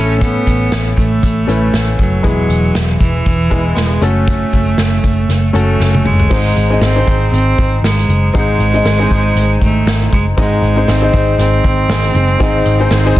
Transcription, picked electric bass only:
Already playing: A1
0.47 A1
0.72 A1
0.97 A1
1.22 A1
1.48 A1
1.74 A1
1.99 F#1
2.24 E1
2.49 E1
2.75 E1
3.00 E1
3.26 E1
3.51 E1
3.76 E1
4.02 F#1
4.53 F#1
4.77 F#1
5.03 F#1
5.29 F#1
5.54 F#1
5.80 F#1
6.05 F#1
6.31 G#1
6.56 G#1
6.81 G#1
7.07 G#1
7.32 G#1
7.58 G#1
7.82 G#1
8.08 F#1
8.34 G#1
8.59 G#1
8.85 G#1
9.11 G#1
9.35 G#1
9.61 G#1
9.86 G#1
10.12 F#1
10.38 G#1
10.62 G#1
10.88 G#1
11.13 G#1
11.38 G#1
11.64 G#1
11.88 G#1
12.14 F#1
12.40 G#1
12.66 G#1
12.91 G#1
13.16 G#1

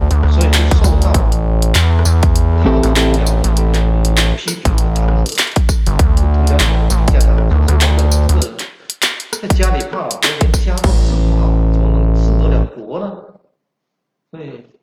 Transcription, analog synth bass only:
0.11 D2
0.24 D2
0.71 D2
1.14 A1
1.75 E2
2.05 E2
2.66 A1
2.84 A1
3.44 A1
4.65 A1
5.87 G1
5.99 D2
6.60 A1
6.91 A1
7.51 D2
7.69 D2
8.29 D2
10.84 A1

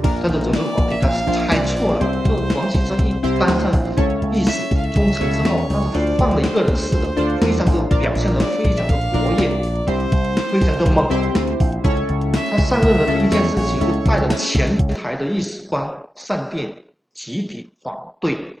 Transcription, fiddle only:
0.54 D5
0.91 E5
1.03 F5
1.52 D5
2.01 C5
4.47 E5
4.77 F5
4.84 E5
5.46 C#5
5.95 D5
6.44 C5
8.40 D5
8.77 E5
8.90 F5
9.39 D5
9.89 C5
12.35 E5
12.71 E5
13.32 C#5
13.57 C#5

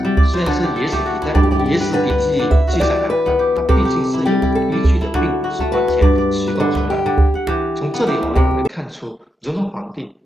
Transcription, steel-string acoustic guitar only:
1.35 G4
1.43 G4
1.52 G4
1.59 G4
1.66 G4
1.74 G4
1.81 G4
1.94 B4
2.51 E5
2.73 E5
2.80 D5
3.10 B4
3.69 A4
4.25 G4
4.55 A4
5.72 B4
6.55 B4
6.60 A4
6.90 G4
8.07 E4
8.35 G4

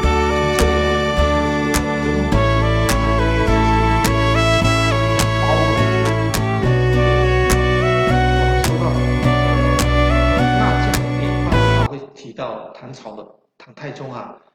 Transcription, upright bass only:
0.03 D2
0.60 D2
1.17 D2
1.74 D2
2.32 A1
2.90 A1
3.47 A1
4.04 A1
4.61 A1
5.20 A1
5.77 A1
6.35 A1
6.63 B1
7.50 B1
8.07 B1
8.65 B1
9.22 B1
9.79 B1
10.37 B1
10.94 B1
11.52 A1

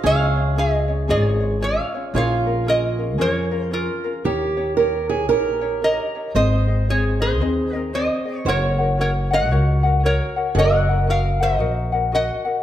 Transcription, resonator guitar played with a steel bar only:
0.06 C#5 F5
0.58 G#4 D#5
1.10 G#4 C#5
1.62 C#5 F5
2.16 C#5 F5
2.68 A#4 D#5
3.21 A#4 C#5
3.61 C5
3.73 F4 A#4
5.84 A#4 D#5
6.36 C5 D#5
6.90 G#4 C#5
7.22 G#4 C5
7.76 A#4
7.95 C5 D#5
8.37 C#5
8.48 A#4 C#5
9.01 A#4 C#5
9.33 D#5 F#5
9.84 F5
10.06 A#4 C#5
10.58 D#5 F#5
11.10 A#4 F5
11.43 C5 D#5
12.15 D#5 F#5

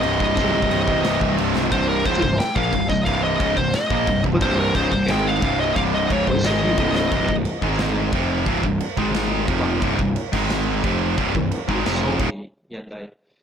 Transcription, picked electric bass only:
0.04 C1
0.21 C1
0.37 C1
0.55 C1
0.71 C1
0.88 C1
1.05 C1
1.21 C1
1.39 C1
1.56 C1
1.72 C1
2.06 C#1
2.23 C1
2.56 A#1
2.73 C1
2.90 C1
3.07 C1
3.40 C#1
3.57 C1
3.91 A#1
4.07 C1
4.25 C1
4.41 C1
4.75 C#1
4.92 C1
5.09 G#1
5.42 C1
5.76 C1
6.10 C#1
6.28 C1
6.45 G#1
6.78 C1
7.12 C1
7.29 C1
7.62 G#1
8.13 F1
8.47 C1
8.64 C1
8.98 G#1
9.48 F1
9.82 C1
9.99 C1
10.33 G#1
10.84 F1
11.18 C1
11.35 C1
11.69 G#1
11.86 F1
12.20 D#1

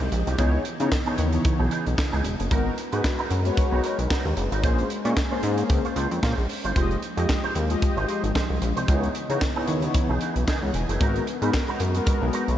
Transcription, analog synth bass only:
0.00 C2
0.12 A#1
0.27 C2
0.39 C#2
0.80 C#3
1.19 D#2
1.60 B1
1.86 B1
2.13 C#2
2.25 E1
2.40 F#1
2.51 G#1
2.93 G#2
3.31 F#2
3.72 B1
3.99 B1
4.25 D#2
4.37 F#1
4.52 G#1
4.64 A#1
5.05 A#2
5.43 G#2
5.70 C#2
5.96 C#2
6.11 F2
6.23 A#2
6.38 A#1
6.64 G1
6.76 F1
7.17 F2
7.55 D#2
7.97 G#1
8.24 G#1
8.50 C2
8.62 A#1
8.77 C2
8.88 C#2
9.30 C#3
9.68 D#2
10.09 B1
10.36 B1
10.62 C#2
10.74 E1
10.89 F#1
11.01 G#1
11.42 G#2
11.80 F#2
12.22 B1
12.48 B1

